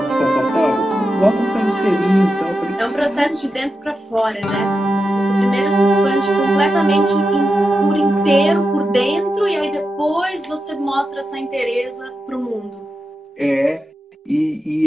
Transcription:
Already playing: D4
0.10 C4 C5
0.42 C4 C5
0.48 A3 A4
0.90 G3 G#4
1.10 G4
4.43 G3
4.48 D4
4.53 G3 G4
4.64 G3
4.74 G3
4.84 G3
4.97 G3
5.07 G3
5.18 G3
5.29 G3
5.41 G3
5.51 G3
5.61 G3
5.71 G3
5.83 G3
5.94 G3
6.04 G3
6.15 G3
6.27 G3
6.38 G3
6.47 G3
6.58 G3
6.68 G3
6.81 G3
6.90 G3
6.99 G3
7.10 G3
7.19 G3
7.27 G3
7.40 G3
7.48 G3
7.60 G3
7.72 G3
7.80 G3
7.89 G3
8.02 G3
8.13 G3
8.24 G3
8.33 G3

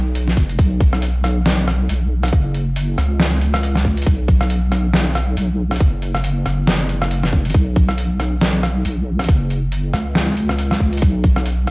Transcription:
Already playing: B1
0.15 closed hi-hat
0.28 snare
0.37 F#1, kick, closed hi-hat
0.49 closed hi-hat
0.59 B1, kick, closed hi-hat
0.80 kick, closed hi-hat
0.93 cross-stick
1.02 closed hi-hat
1.24 cross-stick, closed hi-hat
1.46 snare, closed hi-hat
1.68 cross-stick, closed hi-hat
1.89 B1, closed hi-hat
2.23 cross-stick, closed hi-hat
2.28 closed hi-hat
2.33 F#1, kick, closed hi-hat
2.54 closed hi-hat
2.76 closed hi-hat
2.98 C#2, cross-stick, closed hi-hat
3.20 snare, closed hi-hat
3.41 closed hi-hat
3.54 cross-stick
3.63 closed hi-hat
3.75 cross-stick, snare
3.85 kick
3.97 closed hi-hat
4.02 closed hi-hat
4.07 B1, kick, closed hi-hat
4.28 kick, closed hi-hat
4.41 cross-stick
4.50 closed hi-hat
4.72 cross-stick, closed hi-hat
4.94 snare, closed hi-hat
5.15 cross-stick, closed hi-hat
5.37 B1, closed hi-hat
5.71 cross-stick, closed hi-hat
5.76 closed hi-hat
5.80 F#1, kick, closed hi-hat
6.02 closed hi-hat
6.15 cross-stick
6.24 closed hi-hat
6.46 F#1, cross-stick, closed hi-hat
6.67 snare, closed hi-hat
6.89 closed hi-hat
7.02 cross-stick
7.11 closed hi-hat
7.23 cross-stick, snare
7.33 F#1, kick
7.45 closed hi-hat
7.50 closed hi-hat
7.54 B1, kick, closed hi-hat
7.76 kick, closed hi-hat
7.89 cross-stick
7.98 closed hi-hat
8.20 cross-stick, closed hi-hat
8.41 snare, closed hi-hat
8.63 cross-stick, closed hi-hat
8.85 B1, closed hi-hat
9.19 cross-stick, closed hi-hat
9.24 closed hi-hat
9.28 F#1, kick, closed hi-hat
9.50 closed hi-hat
9.72 closed hi-hat
9.93 C#2, cross-stick, closed hi-hat
10.15 snare, closed hi-hat
10.37 closed hi-hat
10.49 cross-stick
10.59 closed hi-hat
10.71 cross-stick, snare
10.80 kick
10.93 closed hi-hat
10.97 closed hi-hat
11.02 B1, kick, closed hi-hat
11.24 kick, closed hi-hat
11.36 cross-stick
11.46 closed hi-hat
11.67 cross-stick, closed hi-hat

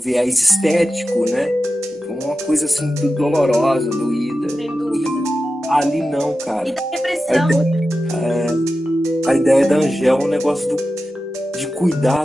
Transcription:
0.50 G3, maracas
0.69 E5, maracas
0.89 C5
1.07 B4, maracas
1.26 A4, maracas
1.45 B4
1.64 G4, maracas
1.83 maracas
2.02 G4
2.21 D5, maracas
2.39 G4, maracas
2.59 A4
2.77 D3, maracas
2.96 B4, maracas
3.17 G4
3.35 F#4, maracas
3.53 E4, maracas
3.72 F#4
3.91 D4, maracas
4.30 D4
4.48 A4, maracas
4.68 D4
4.87 E4
5.05 C4, maracas
5.25 A5, maracas
5.44 F#5
5.63 E5, maracas
5.82 D5, maracas
6.01 E5
6.20 C5, maracas
6.40 maracas
6.59 C5
6.77 G5, maracas
6.96 C5, maracas
7.15 D5
7.33 E3, maracas
7.52 C5, maracas
7.73 A4
7.91 G4, maracas
8.10 F#4, maracas
8.30 G4
8.48 E4, maracas
8.67 maracas
8.86 E4
9.05 B4, maracas
9.23 E4, maracas
9.63 G3, maracas
9.82 E5, maracas
10.01 C5
10.20 B4, maracas
10.40 A4, maracas
10.59 B4
10.78 G4, maracas
10.97 maracas
11.15 G4
11.35 D5, maracas
11.54 G4, maracas
11.73 A4
11.91 D3, maracas
12.10 B4, maracas

